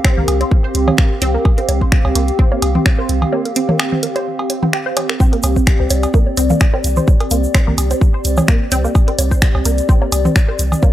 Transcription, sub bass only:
0.17 C2
0.28 C2
0.75 C2
1.22 C2
1.69 C2
2.05 C2
2.15 C2
2.62 C2
3.09 C2
5.44 C2
5.80 C2
5.90 C2
6.37 C2
6.84 C2
7.31 C2
7.67 C2
7.78 C2
8.25 C2
8.72 C2
9.19 C2
9.55 C2
9.65 C2
10.12 C2
10.59 C2

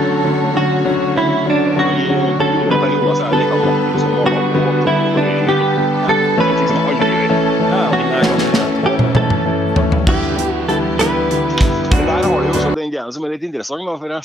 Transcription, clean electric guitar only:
Already playing: A4
0.57 F#4
1.17 E4
1.50 D4
1.79 F#4
2.40 A4
2.71 B4
3.33 A4
4.26 F#4
4.87 E4
5.17 D4
5.49 G4
6.09 A4
6.40 B4
7.01 A4
7.93 F#4
8.86 G4
9.16 A4
10.09 G4
10.50 F#4
10.69 A4
10.99 B4
11.92 F#4

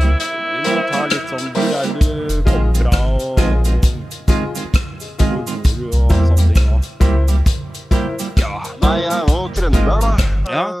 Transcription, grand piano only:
0.01 C5 E5
0.47 C5 E5
0.64 A#4 C5 E5
1.55 A#4 C5 E5
2.45 F4 G#4 D#5
3.37 F4 G#4 D#5
4.28 F4 G#4 D#5
5.01 G#4 D#5
5.18 F4 G#4 D#5
6.09 E4 A#4 C5
7.00 E4 A#4 C5
7.91 E4 A#4 C5
8.64 A#4 C5
8.82 E4 A#4 C5
9.72 F4 G#4 D#5

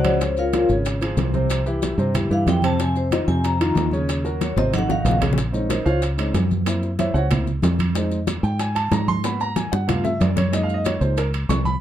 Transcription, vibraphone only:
Already playing: F#4 C5 D5 F#5
0.39 F4 A#4 C#5 F5
2.33 F5
2.49 G5
2.65 A5
2.81 G#5
2.97 C5
3.13 D#5
3.28 G#5
3.44 A#5
4.43 C#5
4.58 D#5
4.75 F#5
4.91 F5

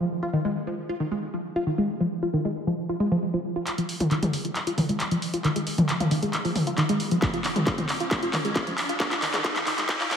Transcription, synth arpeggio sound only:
0.00 F3
0.23 F4
0.33 D#3
0.45 G#3
0.67 F3
0.89 F4
1.00 D#3
1.12 G#3
1.34 F3
1.56 F4
1.67 D#3
1.78 G#3
2.00 F3
2.23 F4
2.33 D#3
2.45 G#3
2.67 F3
2.89 F4
3.00 G#3
3.12 F3
3.34 F3
3.56 F4
3.78 F3
4.00 F4
4.11 D#3
4.23 G#3
4.45 F3
4.67 F4
4.78 D#3
4.89 G#3
5.12 F3
5.34 F4
5.45 D#3
5.56 G#3
5.78 F3
6.00 F4
6.11 D#3
6.23 G#3
6.45 F3
6.67 F4
6.78 D#3
6.89 G#3
7.12 F3
7.34 F4
7.45 D#3
7.56 G#3
7.78 F3
8.00 F4
8.23 F4
8.33 D#3
8.45 G#3
8.67 F3
8.89 F4
9.11 F4
9.22 D#3
9.34 G#3
9.56 F4
9.67 D#3
9.78 G#3
10.00 F4

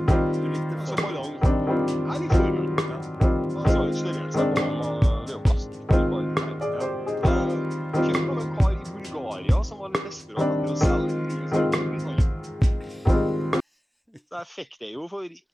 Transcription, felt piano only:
Already playing: D#3 G#3 C4 F4
0.08 D#3 G3 C4
0.12 F4
1.41 D#3 G3 C4
1.46 D4
1.67 D#3 G3 C4 F4
2.30 D#3 F#3 C4 F4
2.38 G3
3.20 D#3 G3 C4 F4
3.65 D#3 G#3 C4
3.69 F4
4.34 D#3 G#3 C4 D4
5.89 D#3 G#3 C4
5.93 F4
6.61 G#4 D5
6.81 G4 C5
7.06 D#4 G#4
7.23 D#3 G3 C4
7.27 F4
7.93 D#3 G3 C4 F4
10.36 D#3 G3 C4
10.40 D4
10.81 D#3 G#3 C4 F4
11.51 D#3 G#3 C4
11.56 F4
13.05 D#3 G3 C4
13.09 G#3 F4
13.53 C4 F4

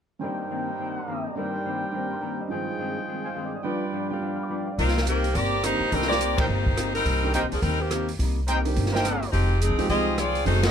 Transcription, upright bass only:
4.79 C2
5.35 G1
5.80 muted upright bass stroke
5.92 C2
6.48 G1
7.05 C2
7.43 D#2
7.52 C#2
7.62 D#2
8.19 C2
8.76 G1
9.33 F1
9.69 C2
9.79 D#2
9.89 C2
10.46 F#1

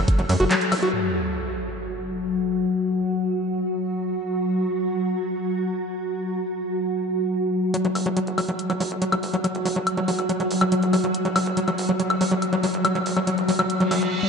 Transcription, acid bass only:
0.19 F#3
0.29 F#3
0.40 F#4
0.51 F#3
0.72 F#3
0.83 F#4
7.74 F#3
7.85 F#3
8.06 F#3
8.17 F#3
8.38 F#3
8.48 F#3
8.70 F#3
8.80 F#3
9.02 F#3
9.12 F#3
9.34 F#3
9.44 F#3
9.65 F#3
9.76 F#3
9.97 F#3
10.08 F#3
10.29 F#3
10.40 F#3
10.61 F#3
10.72 F#3
10.93 F#3
11.04 F#3
11.25 F#3
11.36 F#3
11.57 F#3
11.68 F#3
11.89 F#3
12.00 F#3
12.21 F#3
12.31 F#3
12.53 F#3
12.63 F#3
12.85 F#3
12.95 F#3
13.17 F#3
13.27 F#3
13.48 F#3
13.59 F#3
13.80 F#3
13.91 F#3

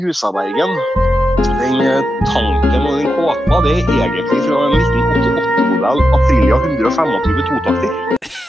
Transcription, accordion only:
0.35 G#4
0.54 A#4
0.76 C5
0.95 C5
1.39 G#4
1.80 A#4
2.21 G#4
2.85 A#4
3.05 C5
3.28 C#5
3.47 D5
3.89 A#4
4.29 C5
4.72 A#4
5.98 C5
6.62 C#5
6.82 C5
7.04 A#4
7.23 A4
7.66 C5
7.88 A4
8.07 A#4

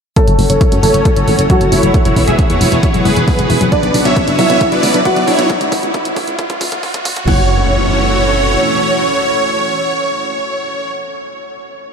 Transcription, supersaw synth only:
0.16 A4 C#5
0.50 A4 C#5
0.83 A4 C#5
1.16 A4 C#5
1.50 A4 C#5
1.72 E4 C#5
2.05 E4 C#5
2.28 G#4 E5
2.50 E4 C#5
2.83 E4 C#5
3.05 G#4 B4
3.28 G#4 B4
3.72 B4 D5
4.05 C#5 E5
4.39 C#5 E5
4.72 B4 D5
5.05 B4 D5
5.28 E4 C#5
7.28 C#5

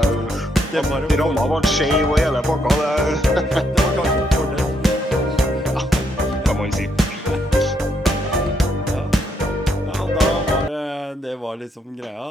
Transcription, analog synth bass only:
0.03 G1
0.30 G1
0.83 G1
1.10 G1
1.37 G1
1.64 G1
1.91 G1
2.17 C2
2.44 C2
2.98 C2
3.24 C2
3.51 C2
3.78 C2
4.04 C2
4.31 C2
4.58 C2
5.11 C2
5.39 C2
5.65 C2
5.93 C2
6.19 C2
6.46 G1
6.72 G1
7.26 G1
7.53 G1
7.80 G1
8.07 G1
8.34 G1
8.60 G1
8.87 G1
9.41 G1
9.67 G1
9.94 G1
10.21 G1
10.48 G1

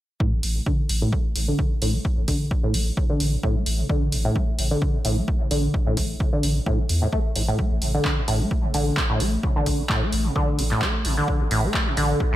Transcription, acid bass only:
0.20 A2
0.33 A3
0.56 C3
0.66 D3
0.90 B2
1.02 A2
1.13 A3
1.36 C3
1.48 D3
1.71 B2
1.82 A2
1.94 A3
2.17 C3
2.28 D3
2.51 B2
2.63 A2
2.74 A3
2.97 C3
3.10 D3
3.33 B2
3.43 A2
3.56 A3
3.79 C3
3.89 D3
4.12 B2
4.25 A2
4.36 A3
4.59 C3
4.71 D3
4.94 B2
5.05 A2
5.17 A3
5.40 C3
5.51 D3
5.74 B2
5.87 A2
5.97 A3
6.20 C3
6.33 D3
6.56 B2
6.66 A2
6.79 A3
7.02 A2
7.13 A3
7.36 A2
7.48 A2
7.59 A3
7.82 C3
7.94 D3
8.17 B2
8.28 A2
8.40 A3
8.64 C3
8.74 D3
8.97 B2
9.10 A2
9.20 A3
9.44 C3
9.56 D3
9.79 B2
9.90 A2
10.02 A3
10.25 C3
10.36 D3
10.59 B2
10.71 A2
10.82 A3
11.05 C3
11.17 D3
11.40 B2
11.51 A2
11.63 A3
11.87 C3
11.97 D3
12.20 B2

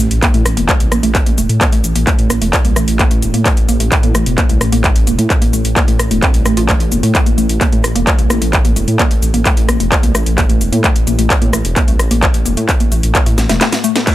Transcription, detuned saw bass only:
0.11 A1
0.34 A2
0.46 A1
0.57 E1
0.80 C2
0.92 A1
1.03 A1
1.26 A1
1.38 E1
1.49 A2
1.84 A1
1.96 A1
2.19 A2
2.30 A1
2.42 E1
2.65 C2
2.76 A1
2.88 A1
3.11 A1
3.23 E1
3.34 A2
3.69 A1
3.80 A1
4.03 A2
4.15 A1
4.26 E1
4.49 C2
4.61 A1
4.73 A1
4.96 A1
5.07 E1
5.19 A2
5.53 A1
5.65 A1
5.88 A2
5.99 A1
6.11 E1
6.34 C2
6.46 A1
6.57 A1
6.80 A1
6.92 E1
7.03 A2
7.38 A1
7.49 A1
7.72 A2
7.84 A1
7.95 E1
8.19 C2
8.30 A1
8.42 A1
8.65 A1
8.76 E1
8.88 A2
9.22 A1
9.34 A1
9.57 A2
9.69 A1
9.80 E1
10.03 C2
10.15 A1
10.26 A1
10.49 A1
10.61 E1
10.72 A2
11.07 A1
11.19 A1
11.42 A2
11.53 A1
11.65 E1
11.88 C2
11.99 A1
12.11 A1
12.34 A1
12.45 E1
12.57 A2
12.92 A1
13.03 A1
13.26 A2
13.38 A1
13.49 E1

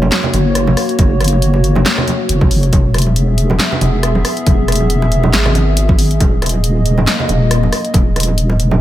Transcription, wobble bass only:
Already playing: F#1
0.33 F#1
0.99 F#1
2.29 F#1
2.73 E1
3.81 E1
4.47 E1
5.33 G#1
6.20 D#1
7.29 D#1
7.94 D#1

